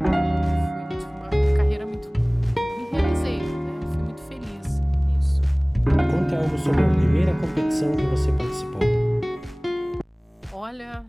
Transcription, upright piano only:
X:1
M:4/4
L:1/8
Q:"Swing 16ths" 1/4=72
K:Ebm
V:1 name="Upright piano" clef=bass
[E,G,Df]6- [E,G,Df] [E,=G,DF]- | [E,=G,DF]6 [D,G,=CEF]2 | [D,G,A,B,]8 |]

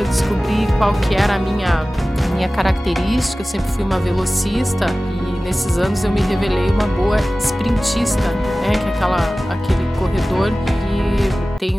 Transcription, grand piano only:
X:1
M:6/8
L:1/8
Q:3/8=62
K:F#mix
V:1 name="Grand piano"
[A,B,D] [A,B,D] [A,B,D] [A,B,D] [A,B,D] [A,B,D] | [B,C^E] [B,CE] [B,CE] [B,CE] [CE] [B,CE] | [A,CF] [A,CF] [A,CF] [A,CF] [A,CF] [A,CF] | [G,CF] [G,CF] [G,CF] [G,CF] [G,CF] [G,CF] |
[G,B,D] [G,B,D] [G,B,D] [G,B,D] [G,B,D] [G,B,D] | [G,B,E] [G,B,E] [G,B,E] [G,B,E] [G,B,E] [G,B,E] |]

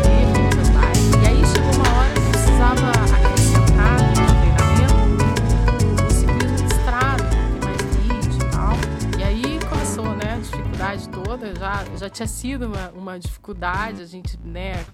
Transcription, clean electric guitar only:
X:1
M:4/4
L:1/16
Q:"Swing 16ths" 1/4=99
K:F#m
V:1 name="Clean electric guitar"
[CA] z [DB] z2 [DB] z [Ec] z [DB] [CA] z [DA] z [Ec] [=Ge] | [CA] z [DB] z2 [DB] z [Ec] z [DB] [CA] z [CA] z [Ec] [CA] | [CA] z [DB] z2 [DB] z [Ec] z [DB] [CA] z [DA] z [Ec] [=Ge] | [CA] z [DB] z2 [DB] z [Ec] z [DB] [CA] z [CA] z [Ec] [Fd] |
[CA] z [DB] z2 [DB] z [Ec] z [DB] [CA] z [DA] z [Ec] [=Ge] | [CA] z [DB] z2 [DB] z [Ec] z [DB] [CA] z [CA] z [Ec] [Fd] |]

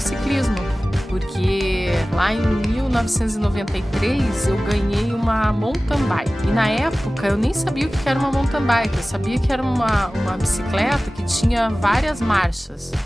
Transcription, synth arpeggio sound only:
X:1
M:4/4
L:1/16
Q:1/4=116
K:Dm
V:1 name="Synth arpeggio sound"
G, B, D G g b d' g' d' b g G D B, z2 | F, A, D F f a d' f' d' a f F D A, z2 | E, A, C E e a c' e' c' a e E C A, z2 | E, G, C D E G c d c G E D C G, z2 |
D, G, B, D d g b d' b g d D B, G, z2 | D, F, A, D z f a d' a f d D A, F, z2 |]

